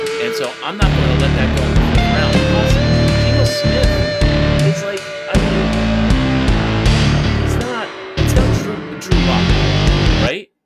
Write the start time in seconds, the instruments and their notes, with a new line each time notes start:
Already playing: lead electric guitar A4
0.06 ride
0.44 ride
0.82 picked electric bass D1, distorted electric guitar D2 A2 D3, kick, ride
1.20 ride
1.39 picked electric bass D1, distorted electric guitar D2 A2
1.57 ride
1.76 picked electric bass D#1, distorted electric guitar D#2 A#2, kick
1.95 picked electric bass D1, distorted electric guitar D2 A2 D3, lead electric guitar F5, kick, ride
2.16 lead electric guitar D5
2.33 lead electric guitar C5, snare, ride
2.70 picked electric bass D#1, distorted electric guitar D#2 A#2 D#3, lead electric guitar D5, kick, ride
2.92 snare
3.08 picked electric bass D1, distorted electric guitar D2 A2, ride
3.46 ride
3.65 picked electric bass D1, distorted electric guitar D2 A2
3.83 kick, ride
4.21 picked electric bass D1, distorted electric guitar D2 A2 D3, kick, ride
4.59 muted distorted electric guitar stroke, muted picked electric bass stroke, ride
4.97 ride
5.35 picked electric bass A1, distorted electric guitar A2 E3 A3, kick, snare, ride
5.73 ride
6.10 picked electric bass C2, distorted electric guitar C3 G3 C4, kick, ride
6.48 picked electric bass A1, distorted electric guitar A2 E3 A3, kick, ride
6.86 picked electric bass D1, distorted electric guitar D2 A2, kick, crash
7.05 picked electric bass D1, distorted electric guitar D2 A2
7.23 picked electric bass D1, distorted electric guitar D2 A2
7.61 crash
8.18 picked electric bass D1, distorted electric guitar D2 A2
8.36 kick, snare, crash
9.12 picked electric bass F1, distorted electric guitar F2 C3 F3, kick, crash
9.49 picked electric bass G1, distorted electric guitar G2 D3 G3, kick
9.87 kick, crash
10.06 picked electric bass D#1, distorted electric guitar D#2 A#2 D#3, kick